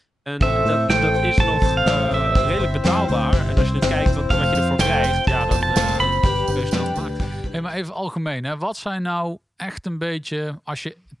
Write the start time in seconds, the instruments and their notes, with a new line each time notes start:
0.41 fingered electric bass A1, twelve-string acoustic guitar A2 E3 A3 C4 A4 C5, pedal steel guitar E5, kick, open hi-hat
0.65 fingered electric bass A2, twelve-string acoustic guitar A3 C4 A4 C5, open hi-hat
0.89 fingered electric bass A1, twelve-string acoustic guitar A2 E3 A3 C4 A4 C5, pedal steel guitar G5, snare, open hi-hat
1.14 twelve-string acoustic guitar C4 A4 C5, open hi-hat
1.18 twelve-string acoustic guitar A3
1.37 fingered electric bass A1, twelve-string acoustic guitar A3 C4 A4 C5, pedal steel guitar A5, kick, open hi-hat
1.62 fingered electric bass A1, twelve-string acoustic guitar A3 C4 A4 C5, kick, open hi-hat
1.77 pedal steel guitar F5
1.86 fingered electric bass A1, twelve-string acoustic guitar A2 E3 A3 C4 A4 C5, snare, open hi-hat
2.11 fingered electric bass A1, twelve-string acoustic guitar A3 C4 A4 C5, pedal steel guitar E5, open hi-hat
2.35 fingered electric bass G1, twelve-string acoustic guitar G3 C4 E4 C5, kick, open hi-hat
2.59 fingered electric bass G1, twelve-string acoustic guitar C4 E4 C5, open hi-hat
2.84 fingered electric bass F2, twelve-string acoustic guitar G3 C4 E4 C5, snare, open hi-hat
3.08 fingered electric bass D2, twelve-string acoustic guitar C4 E4 C5, open hi-hat
3.32 fingered electric bass G1, twelve-string acoustic guitar G3 C4 E4 C5, kick, open hi-hat
3.57 fingered electric bass C2, twelve-string acoustic guitar C4 E4 C5, kick, open hi-hat
3.81 fingered electric bass G1, twelve-string acoustic guitar G3 C4 E4 C5, snare, open hi-hat
4.05 fingered electric bass E1, twelve-string acoustic guitar C4 E4 C5, kick, open hi-hat
4.30 fingered electric bass F1, twelve-string acoustic guitar F3 A3 C4 F4 C5, pedal steel guitar F5, kick, open hi-hat, tambourine
4.43 tambourine
4.54 fingered electric bass F2, twelve-string acoustic guitar C4 F4 C5, open hi-hat, tambourine
4.78 fingered electric bass F1, twelve-string acoustic guitar F3 A3 C4 F4 C5, pedal steel guitar G5, snare, open hi-hat, tambourine
4.92 tambourine
5.03 twelve-string acoustic guitar C4 F4 C5, open hi-hat, tambourine
5.16 tambourine
5.27 fingered electric bass F1, twelve-string acoustic guitar A3 C4 F4 C5, pedal steel guitar A5, kick, open hi-hat, tambourine
5.41 tambourine
5.50 fingered electric bass F1, twelve-string acoustic guitar C4 F4 C5, kick, open hi-hat, tambourine
5.63 pedal steel guitar A5
5.75 fingered electric bass F1, twelve-string acoustic guitar F3 A3 C4 F4 C5, snare, open hi-hat, tambourine
5.88 tambourine
5.99 fingered electric bass F#1, twelve-string acoustic guitar C4 F4 C5, pedal steel guitar B5, open hi-hat, tambourine
6.12 tambourine
6.23 fingered electric bass G1, twelve-string acoustic guitar G3 D4 G4 B4, kick, open hi-hat, tambourine
6.36 tambourine
6.47 fingered electric bass G1, twelve-string acoustic guitar D4 G4 B4, open hi-hat, tambourine
6.60 tambourine
6.71 fingered electric bass F2, twelve-string acoustic guitar G3 D4 G4 B4, snare, open hi-hat, tambourine
6.84 tambourine
6.95 fingered electric bass D2, twelve-string acoustic guitar D4 G4 B4, open hi-hat, tambourine
7.08 tambourine
7.19 fingered electric bass G1, twelve-string acoustic guitar G3 D4 G4 B4, kick, open hi-hat, tambourine
7.32 tambourine
7.44 fingered electric bass C2, twelve-string acoustic guitar G4 B4, kick, open hi-hat
7.48 twelve-string acoustic guitar D4
7.57 tambourine
7.68 fingered electric bass G1, twelve-string acoustic guitar G3 D4 G4 B4, snare, tambourine
7.82 tambourine
7.93 fingered electric bass G1, twelve-string acoustic guitar D4 G4 B4, snare
8.05 snare, tambourine